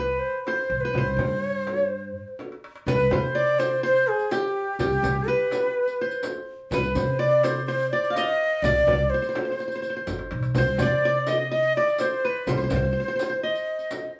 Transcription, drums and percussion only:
0.23 darbuka ka soft
0.47 darbuka tek medium
0.47 frame drum medium
0.58 darbuka ka soft
0.94 darbuka dum medium
0.94 frame drum medium
1.19 darbuka dum medium
1.19 frame drum medium
1.55 darbuka ka soft
1.67 darbuka tek medium
1.67 frame drum medium
1.91 darbuka ka soft
2.15 darbuka ka soft
2.28 darbuka ka soft
2.39 darbuka tek medium
2.39 frame drum medium
2.52 darbuka ka medium
2.64 darbuka tek medium
2.76 darbuka ka medium
2.87 riq soft
2.87 darbuka dum medium
2.87 frame drum medium
3.00 riq soft
3.00 darbuka ka soft
3.11 frame drum medium
3.11 darbuka dum medium
3.60 riq soft
3.60 frame drum medium
3.96 riq soft
3.96 darbuka ka soft
4.19 riq soft
4.31 riq soft
4.31 darbuka tek medium
4.31 frame drum medium
4.68 darbuka ka soft
4.79 riq medium
4.79 darbuka dum medium
4.79 frame drum medium
4.92 riq soft
4.92 darbuka ka soft
5.03 riq medium
5.03 frame drum medium
5.03 darbuka dum medium
5.51 riq soft
5.51 darbuka tek medium
5.51 frame drum medium
5.87 riq soft
5.87 darbuka ka soft
6.11 riq soft
6.23 riq soft
6.23 darbuka tek medium
6.23 frame drum medium
6.59 darbuka ka soft
6.71 riq medium
6.71 darbuka dum medium
6.71 frame drum medium
6.83 riq soft
6.83 darbuka ka soft
6.95 riq medium
6.95 darbuka dum medium
6.95 frame drum medium
7.43 riq soft
7.43 darbuka tek medium
7.43 frame drum medium
7.80 riq soft
8.05 riq soft
8.16 riq soft
8.16 darbuka tek medium
8.16 frame drum medium
8.53 darbuka ka soft
8.64 riq medium
8.64 frame drum medium
8.64 darbuka dum medium
8.76 riq soft
8.88 frame drum medium
8.88 darbuka dum medium
9.24 riq soft
9.24 darbuka ka soft
9.35 darbuka tek medium
9.35 frame drum medium
9.59 riq soft
9.72 riq soft
9.72 darbuka ka soft
9.83 riq soft
9.96 darbuka ka soft
10.07 riq soft
10.07 darbuka tek medium
10.07 frame drum medium
10.19 darbuka ka medium
10.31 darbuka tek medium
10.43 riq soft
10.43 darbuka ka medium
10.54 riq medium
10.54 darbuka dum medium
10.54 frame drum medium
10.67 riq soft
10.78 riq medium
10.78 frame drum medium
10.78 darbuka dum medium
11.27 riq soft
11.27 darbuka tek medium
11.27 frame drum medium
11.63 riq soft
11.63 darbuka ka soft
11.88 riq soft
11.98 riq medium
11.98 darbuka tek medium
11.98 frame drum medium
12.35 darbuka ka soft
12.47 riq soft
12.47 frame drum medium
12.47 darbuka dum medium
12.59 riq soft
12.70 riq medium
12.70 frame drum medium
12.70 darbuka dum medium
13.19 riq soft
13.19 frame drum medium
13.55 riq soft
13.55 darbuka ka soft
13.79 riq soft
13.91 riq medium
13.91 darbuka tek medium
13.91 frame drum medium

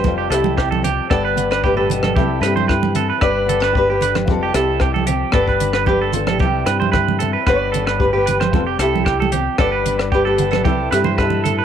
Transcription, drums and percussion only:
0.04 kick medium
0.04 high conga medium
0.32 cross-stick medium
0.32 closed hi-hat soft
0.44 high conga medium
0.58 kick medium
0.58 cross-stick medium
0.72 high conga medium
0.84 closed hi-hat soft
0.84 low conga medium
1.11 kick loud
1.11 cross-stick medium
1.37 closed hi-hat soft
1.37 low conga medium
1.52 cross-stick medium
1.64 kick medium
1.90 closed hi-hat soft
1.90 low conga medium
2.03 cross-stick medium
2.03 high conga medium
2.16 kick medium
2.16 high conga medium
2.43 cross-stick medium
2.43 closed hi-hat soft
2.57 high conga medium
2.69 kick medium
2.69 cross-stick medium
2.83 high conga medium
2.95 closed hi-hat soft
2.95 low conga medium
3.21 kick medium
3.21 cross-stick medium
3.49 closed hi-hat soft
3.49 low conga medium
3.62 cross-stick medium
3.75 kick medium
4.01 closed hi-hat soft
4.01 low conga medium
4.15 cross-stick medium
4.15 high conga medium
4.28 kick medium
4.28 high conga medium
4.54 cross-stick medium
4.54 closed hi-hat soft
4.80 kick medium
4.80 cross-stick medium
4.96 high conga medium
5.07 closed hi-hat soft
5.07 low conga medium
5.32 kick medium
5.32 cross-stick medium
5.48 kick medium
5.60 closed hi-hat soft
5.60 low conga soft
5.73 cross-stick medium
5.86 kick medium
5.86 high conga soft
6.13 closed hi-hat soft
6.13 low conga medium
6.27 cross-stick medium
6.27 high conga medium
6.39 kick medium
6.39 high conga medium
6.67 cross-stick medium
6.67 closed hi-hat soft
6.82 high conga medium
6.93 kick medium
6.93 cross-stick medium
6.93 low conga medium
7.08 high conga medium
7.20 closed hi-hat soft
7.20 low conga medium
7.47 kick loud
7.47 cross-stick medium
7.74 closed hi-hat soft
7.74 low conga medium
7.87 cross-stick medium
8.00 kick medium
8.27 closed hi-hat soft
8.27 low conga medium
8.41 cross-stick medium
8.41 high conga medium
8.53 kick medium
8.53 high conga medium
8.79 cross-stick medium
8.79 closed hi-hat soft
8.96 high conga medium
9.06 kick medium
9.06 cross-stick medium
9.22 high conga medium
9.32 closed hi-hat soft
9.32 low conga medium
9.58 kick loud
9.58 cross-stick medium
9.86 closed hi-hat medium
9.86 low conga medium
9.99 cross-stick medium
10.12 kick medium
10.38 closed hi-hat soft
10.38 low conga medium
10.53 cross-stick medium
10.53 high conga medium
10.65 kick medium
10.65 high conga medium
10.92 cross-stick medium
10.92 closed hi-hat soft
11.04 high conga medium
11.18 kick medium
11.18 cross-stick medium
11.30 high conga medium
11.45 closed hi-hat soft
11.45 low conga medium

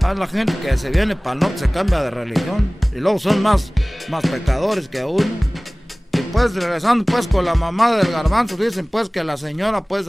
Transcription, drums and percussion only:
0.01 kick loud
0.01 closed hi-hat medium
0.47 snare loud
0.47 closed hi-hat medium
0.71 kick medium
0.94 kick loud
0.94 closed hi-hat medium
1.41 snare loud
1.41 closed hi-hat medium
1.65 kick medium
1.88 kick loud
1.88 closed hi-hat medium
2.35 snare loud
2.35 closed hi-hat medium
2.59 kick medium
2.82 kick loud
2.82 closed hi-hat medium
3.30 snare loud
3.30 closed hi-hat medium
3.53 kick medium
3.77 kick loud
3.77 crash medium
4.00 closed hi-hat medium
4.24 snare loud
4.24 closed hi-hat medium
4.47 kick medium
4.47 closed hi-hat medium
4.71 closed hi-hat medium
4.95 closed hi-hat medium
5.18 snare loud
5.18 closed hi-hat medium
5.42 kick medium
5.42 closed hi-hat medium
5.54 snare soft
5.66 closed hi-hat medium
5.90 closed hi-hat medium
6.13 snare loud
6.13 closed hi-hat medium
6.37 kick medium
6.37 closed hi-hat medium
6.60 closed hi-hat medium
6.84 closed hi-hat soft
7.08 snare medium
7.08 closed hi-hat medium
7.31 kick medium
7.31 closed hi-hat medium
7.44 snare soft
7.55 kick loud
7.55 closed hi-hat medium
7.79 closed hi-hat medium
8.02 snare medium
8.02 closed hi-hat medium
8.26 kick medium
8.26 closed hi-hat medium
8.49 closed hi-hat medium
8.72 closed hi-hat medium

